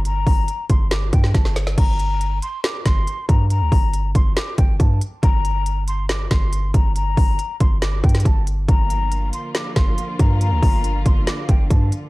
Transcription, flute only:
\new Staff \with { instrumentName = "Flute" } { \time 4/4 \key g \minor \tempo 4 = 139 bes''4. c'''8 d'''8 g''8 a''8 r8 | bes''4. c'''8 d'''8 c'''4 bes''8 | bes''4. c'''8 d'''8 g''8 a''8 r8 | bes''4. c'''8 d'''8 c'''4 bes''8 |
bes''4. c'''8 d'''8 g''8 a''8 r8 | bes''4. c'''8 d'''8 c'''4 bes''8 | bes''4. c'''8 d'''8 g''8 a''8 r8 | }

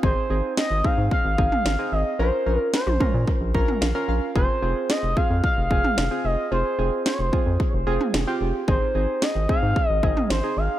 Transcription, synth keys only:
\new Staff \with { instrumentName = "Synth keys" } { \time 4/4 \key f \minor \tempo 4 = 111 << { r1 | r2 r8 bes''8 f''8 f''8 | r1 | r1 |
r1 | } \\ { <c' ees' aes'>8 <c' ees' aes'>4 <c' ees' aes'>4 <c' ees' aes'>8. <c' ees' aes'>8. | <des' f' bes'>8 <des' f' bes'>4 <des' f' bes'>4 <des' f' bes'>8. <des' f' bes'>8. | <c' f' aes'>8 <c' f' aes'>4 <c' f' aes'>4 <c' f' aes'>8. <c' f' aes'>8. | <c' f' aes'>8 <c' f' aes'>4 <c' f' aes'>4 <c' f' aes'>8. <c' f' g'>8. |
<c' ees' aes'>8 <c' ees' aes'>4 <c' ees' aes'>4 <c' ees' aes'>8. <c' ees' aes'>8. | } >> }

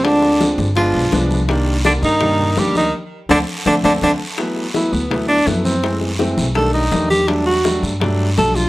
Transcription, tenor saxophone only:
\new Staff \with { instrumentName = "Tenor saxophone" } { \time 4/4 \key d \mixolydian \tempo 4 = 166 d'4~ d'16 r8. f'4. r8 | r4 d'8 ees'4. g'8 ees'8 | r4 d'8 r8 d'8 d'8 d'8 r8 | r4 e'8 b4 d'8 a8 c'8~ |
c'8 r4. a'8 dis'4 g'8 | d'8 fis'4 r4. a'8 f'8 | }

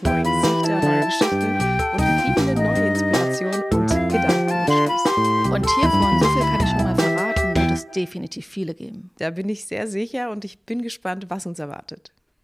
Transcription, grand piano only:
\new Staff \with { instrumentName = "Grand piano" } { \time 5/4 \key e \phrygian \tempo 4 = 156 e'8 f'8 g'8 e'4 e'8 g'4 g'8 a'8 | ees'8 f'8 g'8 ees'4 ees'8 g'4 g'8 a'8 | e'8 f'8 g'8 f'4 f'8 g'4 g'8 a'8 | e'8 f'8 g'8 e'4 e'8 g'4 g'8 e'8 |
r1 r4 | }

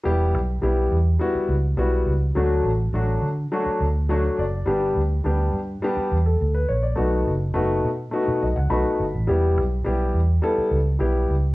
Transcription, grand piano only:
\new Staff \with { instrumentName = "Grand piano" } { \time 4/4 \key e \dorian \tempo 4 = 104 << { r1 | r2. fis''8 d''8 | r2 r8. a'8 b'16 cis''16 d''16~ | d''16 r2 r16 dis''16 fis''16 b''4 |
r1 | } \\ { <g b e' g'>8 r8 <g b e' g'>8 r8 <g b e' fis'>8 r8 <g b e' fis'>8 r8 | <fis a d' fis'>8 r8 <fis a d' fis'>8 r8 <fis a d' fis'>8 r8 <fis a d' fis'>8 r8 | <g b d' g'>8 r8 <g b d' g'>8 r8 <g b d' g'>8 r4. | <a b dis' fis'>8 r8 <a b dis' fis'>8 r8 <a b dis' fis'>8 r8 <a b dis' fis'>8 r8 |
<g b e' g'>8 r8 <g b e' g'>8 r8 <g b e' a'>8 r8 <g b e' g'>8 r8 | } >> }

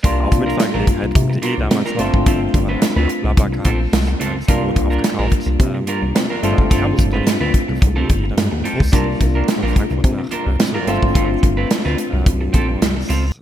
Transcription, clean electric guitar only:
\new Staff \with { instrumentName = "Clean electric guitar" } { \time 4/4 \key g \phrygian \tempo 4 = 108 <d' f' bes'>16 r8 <d' f' bes'>16 r16 <d' f' bes'>16 r4 <d' f' bes'>16 r8 <d' f' bes'>16 <c' f' a'>16 r16 | <c' f' a'>16 r8 <c' f' b'>16 r16 <c' f' b'>16 r4 <c' f' a'>16 r8. <c' f' a'>16 r16 | <d' f' bes'>16 r8 <d' f' bes'>16 r16 <d' f' bes'>16 r4 <d' f' bes'>16 r8 <d' f' bes'>16 <c' f' a'>16 r16 | <c' f' a'>16 r8 <c' f' b'>16 r16 <c' f' b'>16 r8. <c' f' a'>16 r4 <c' f' a'>16 r16 |
<d' f' bes'>16 r8 <d' f' bes'>16 r16 <d' f' bes'>16 r4 <d' f' bes'>16 r8 <d' f' bes'>16 <c' f' a'>16 r16 | <c' f' a'>16 r8 <c' f' b'>16 r16 <c' f' b'>16 r4 <c' f' a'>16 r8. <c' f' a'>16 r16 | }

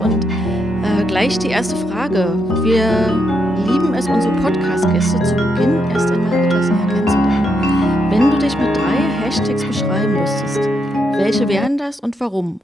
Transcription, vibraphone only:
\new Staff \with { instrumentName = "Vibraphone" } { \time 3/4 \key ees \dorian \tempo 4 = 77 r2. | ees'16 r16 ges'16 ees'16 ges'16 r16 ees'16 r16 bes'16 ees'16 r16 ges'16 | f'16 r16 aes'16 f'16 aes'16 r16 f'16 r16 c''16 f'16 r16 aes'16 | des'16 r16 f'16 des'16 f'16 r16 des'16 r16 aes'16 des'16 r16 f'16 |
aes'16 r16 des''16 aes'16 des''16 r16 aes'16 r16 ees''16 aes'16 r16 des''16 | }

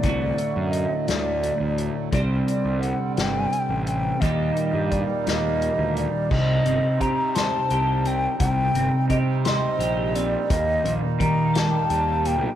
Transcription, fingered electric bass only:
\new Staff \with { instrumentName = "Fingered electric bass" } { \clef bass \time 6/8 \tempo 4. = 57 c,8 r16 fis,8 r16 d,8. d,8 r16 | c,8 r16 c,8 r16 g,,8 r16 a,,8. | ees,8 r16 g,8 r16 ees,8. d,8 r16 | c,8 g,,16 r16 c4 c,4 |
c,8 g,,16 r16 c4 bes,,4 | ees,8 bes,,16 r16 ees4 ees,4 | }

